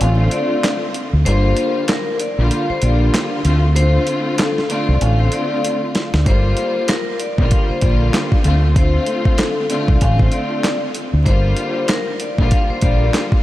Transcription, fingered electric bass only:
0.01 A1
1.13 D2
1.26 G1
2.38 A#1
2.70 muted fingered electric bass stroke
2.82 A#1
3.45 D2
4.88 C2
5.01 A1
6.13 D2
6.26 G1
7.38 A#1
7.70 muted fingered electric bass stroke
7.82 A#1
8.45 D2
9.88 C2
10.02 A1
11.13 D2
11.26 G1
12.38 A#1
12.70 muted fingered electric bass stroke
12.83 A#1

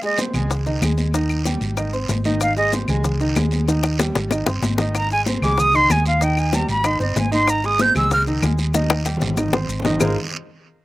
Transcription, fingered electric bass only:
0.34 C#2
0.82 D#2
1.61 G#1
2.09 G#1
2.88 C#2
3.36 D#2
4.16 G#1
4.47 G1
4.62 G#1
5.42 C#2
5.90 D#2
6.69 G#1
7.00 G1
7.16 G#1
7.95 C#2
8.42 D#2
9.22 G#1
9.69 G#1
10.01 G#1

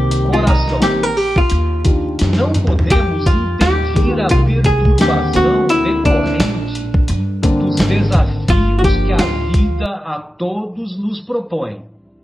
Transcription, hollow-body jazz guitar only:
Already playing: G4
0.33 F4
0.48 D#4
0.83 G4
1.03 A#4
1.17 G4
1.38 F4
2.91 G4
3.27 F4
3.61 G4
4.14 F4
4.31 F4
4.66 G#4
5.01 G4
5.36 F#4
5.70 E4
6.06 D4
8.50 F4
8.79 F#4
8.85 G4
9.20 F4

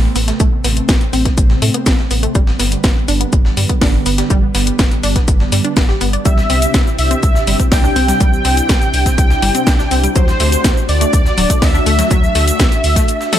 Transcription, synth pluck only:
0.16 B3
0.28 A3
0.40 A3
0.64 B3
1.13 C4
1.25 B3
1.62 A3
1.74 B3
1.86 C4
2.11 B3
2.23 A3
2.35 G3
2.60 B3
3.08 D4
3.21 B3
3.57 G3
3.69 B3
3.82 D4
4.06 B3
4.18 G3
4.30 G3
4.55 B3
5.04 D4
5.16 B3
5.52 G3
5.65 D4
5.77 B3
5.89 G4
6.01 B3
6.13 D5
6.25 G3
6.50 C4
7.11 C4
7.47 G3
7.60 C4
7.72 D4
7.84 D4
7.96 C4
8.08 G3
8.20 G3
8.45 C4
9.06 C4
9.42 G3
9.55 C4
9.67 D4
9.79 D4
9.91 C4
10.04 G3
10.16 F#3
10.40 A3
11.01 A3
11.38 F#3
11.50 A3
11.62 D4
11.74 D4
11.86 A3
11.99 F#3
12.11 F#3
12.35 A3
12.96 A3
13.33 A4

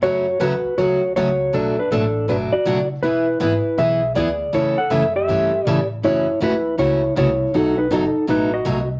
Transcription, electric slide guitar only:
0.03 F#4 C#5
0.40 F#4 B4
0.78 F#4 C#5
1.16 F#4 C#5
1.54 D4 A4
1.79 D4 B4
1.92 D4 A4
2.29 D4 B4
2.53 F#4 D5
3.03 E4 B4
3.42 E4 B4
3.79 G#4 E5
4.16 G#4 D5
4.55 E4 C#5
4.78 A4 F#5
4.91 A4 E5
5.16 G4 E5
5.68 D5
6.04 E4 C#5
6.43 E4 B4
6.78 E4 C#5
7.17 E4 C#5
7.55 D#4 A4
7.78 D#4 B4
7.91 D#4 A4
8.30 D#4 B4
8.53 F#4 D#5

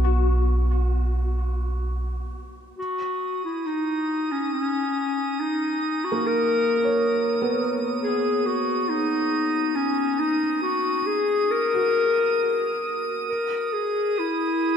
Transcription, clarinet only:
2.79 F#4
3.45 E4
3.66 D#4
4.32 C#4
4.53 C#4
5.40 D#4
6.04 F#4
6.27 A#4
8.02 G#4
8.46 F#4
8.89 D#4
9.76 C#4
10.19 D#4
10.62 F#4
11.06 G#4
11.51 A#4
13.29 A#4
13.73 G#4
14.19 E4

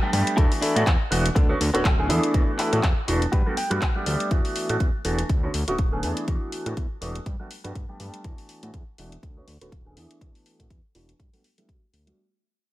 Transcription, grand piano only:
0.02 G3 A3 B3 D4 G4
0.13 G3 A3 B3 D4 G4
0.37 E3 A3 B3 D4 F#4
0.75 E3 A3 B3 D4 F#4
1.11 E3 A3 B3 D4 F#4
1.49 D3 A3 B3 C#4 F#4
1.74 D3 A3 B3 C#4 F#4
1.98 D3 A3 B3 C#4 G#4
2.09 E3 A3 B3 D4 G#4
2.34 E3 A3 B3 D4 F#4
2.72 E3 A3 B3 D4 F#4
3.08 E3 A3 B3 D4 F#4
3.46 G3 A3 B3 D4 F#4
3.71 G3 A3 B3 D4 F#4
3.95 G3 A3 B3 D4 G4
4.06 G3 A3 B3 D4 G4
4.31 E3 F#4
4.69 E3 A3 B3 D4 F#4
5.05 E3 A3 B3 D4 F#4
5.43 D3 A3 B3 C#4 F#4
5.67 D3 A3 B3 C#4 F#4
5.92 D3 A3 B3 C#4 G#4
6.03 E3 A3 B3 D4 G#4
6.66 E3 A3 B3 D4 F#4
7.01 E3 A3 B3 D4 F#4
7.39 G3 A3 B3 D4 F#4
7.64 G3 A3 B3 D4 F#4
7.89 G3 A3 B3 D4 G4
8.00 G3 A3 B3 D4 G4
8.24 E3 A3 B3
8.63 E3 A3 B3 D4 F#4
8.98 E3 A3 B3 D4 F#4
9.37 D3 A3 B3 C#4 F#4
9.61 D3 A3 B3 C#4 F#4
9.86 D3 A3 B3 C#4 G#4
9.96 E3 A3 B3 D4 G#4
10.21 E3 A3 B3 D4 F#4
10.59 E3 A3 B3 D4 F#4
10.95 E3 A3 B3 D4 F#4
11.33 G3 A3 B3 D4 F#4
11.58 G3 A3 B3 D4 E4
11.68 G3
12.07 G3 A3 B3 D4 F#4

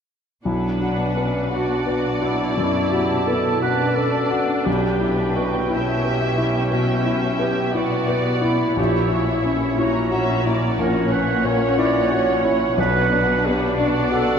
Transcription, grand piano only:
0.45 B1
0.82 F#4
1.17 B3
1.50 F#4
1.86 B4
2.21 F#4
2.57 F#2
2.92 F#4
3.28 B3
3.62 F#4
3.96 B4
4.31 F#4
4.66 B1
5.01 E4
5.37 B3
5.70 E4
6.04 B4
6.38 E4
6.71 B2
7.06 E4
7.39 B3
7.75 E4
8.08 B4
8.41 E4
8.76 A#1
9.09 E4
9.44 C#4
9.78 E4
10.11 F#4
10.46 E4
10.78 A#1
11.12 C#4
11.44 A#2
11.78 E4
12.12 F#4
12.45 E4
12.78 B1
13.12 D4
13.47 B3
13.79 D4
14.11 F#4

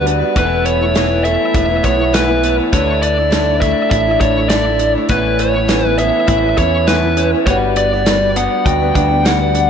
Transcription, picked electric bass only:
Already playing: D2
0.36 E1
1.54 E1
1.84 B1
2.73 D2
3.91 A1
4.20 A1
5.09 A1
6.28 A1
6.58 E2
7.46 G1
8.66 D2
8.95 D2

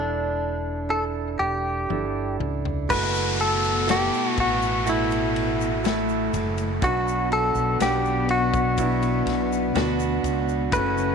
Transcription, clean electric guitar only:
Already playing: D4
0.90 A4
1.39 G4
2.90 B4
3.41 A4
3.91 G4
4.28 F#4
4.40 F#4
4.89 E4
6.84 F#4
7.33 A4
7.82 G4
8.31 F#4
10.73 B4

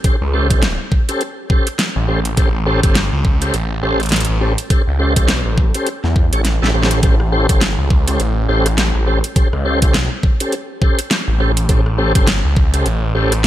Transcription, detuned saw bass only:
0.21 C#2
1.96 A1
2.37 A1
2.84 G1
3.12 C#2
3.54 A1
3.83 A1
4.29 A1
4.87 C#2
5.46 A1
6.04 E2
6.33 A1
6.62 A1
6.74 A1
7.03 A1
7.49 G1
7.78 C#2
8.20 A1
8.49 A1
8.95 A1
9.53 C#2
9.92 C2
11.28 A1
11.69 A1
12.15 G1
12.44 C#2
12.86 A1
13.15 A1

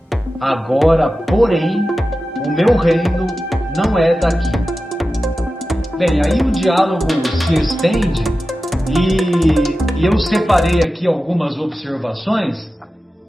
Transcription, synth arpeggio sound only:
0.12 F4
0.26 C4
0.35 C4
0.49 F4
0.73 F4
0.82 F4
1.05 C5
1.19 F4
1.28 C4
1.43 C4
1.51 F4
1.75 F4
1.89 F4
2.12 C5
2.21 F4
2.36 C4
2.44 C4
2.59 F4
2.82 F4
2.91 F4
3.14 C5
3.29 F4
3.37 C4
3.52 C4
3.61 F4
3.84 F4
3.98 F4
4.22 C5
4.30 F4
4.45 C4
4.54 C4
4.68 F4
4.91 F4
5.00 F4
5.23 C5
5.38 F4
5.47 C4
5.61 C4
5.70 E4
5.93 E4
6.08 E4
6.31 C5
6.40 E4
6.54 C4
6.63 C4
6.77 E4
7.01 G4
7.10 B4
7.24 C5
7.33 C4
7.47 E5
7.56 F4
7.70 C4
7.79 C4
7.94 F4
8.17 F4
8.26 F4
8.49 C5
8.63 F4
8.72 C4
8.87 C4
8.95 F4
9.19 F4
9.33 F4
9.57 C5
9.65 F4
9.80 C4
9.89 C4
10.03 F4
10.26 F4
10.35 F4
10.58 C5
10.73 F4

